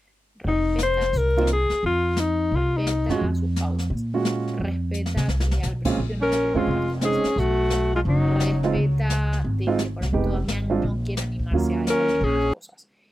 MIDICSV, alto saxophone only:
0, 0, Header, 1, 2, 480
1, 0, Start_track
1, 0, Tempo, 346220
1, 622, Time_signature, 4, 2, 24, 8
1, 17380, End_track
2, 0, Start_track
2, 0, Title_t, "Alto saxophone"
2, 0, Program_c, 0, 65
2, 664, Note_on_c, 0, 63, 69
2, 1091, Note_off_c, 0, 63, 0
2, 1146, Note_on_c, 0, 72, 82
2, 1624, Note_on_c, 0, 70, 72
2, 1645, Note_off_c, 0, 72, 0
2, 2084, Note_off_c, 0, 70, 0
2, 2120, Note_on_c, 0, 68, 74
2, 2540, Note_off_c, 0, 68, 0
2, 2579, Note_on_c, 0, 65, 69
2, 3046, Note_on_c, 0, 63, 67
2, 3067, Note_off_c, 0, 65, 0
2, 3546, Note_on_c, 0, 65, 61
2, 3567, Note_off_c, 0, 63, 0
2, 3837, Note_on_c, 0, 63, 58
2, 3858, Note_off_c, 0, 65, 0
2, 4305, Note_off_c, 0, 63, 0
2, 8635, Note_on_c, 0, 70, 83
2, 9121, Note_on_c, 0, 65, 69
2, 9142, Note_off_c, 0, 70, 0
2, 9584, Note_off_c, 0, 65, 0
2, 9773, Note_on_c, 0, 68, 73
2, 10255, Note_on_c, 0, 66, 80
2, 10275, Note_off_c, 0, 68, 0
2, 11025, Note_off_c, 0, 66, 0
2, 11032, Note_on_c, 0, 65, 56
2, 11102, Note_off_c, 0, 65, 0
2, 11220, Note_on_c, 0, 63, 64
2, 11934, Note_off_c, 0, 63, 0
2, 16500, Note_on_c, 0, 70, 90
2, 16968, Note_on_c, 0, 68, 77
2, 16989, Note_off_c, 0, 70, 0
2, 17380, Note_off_c, 0, 68, 0
2, 17380, End_track
0, 0, End_of_file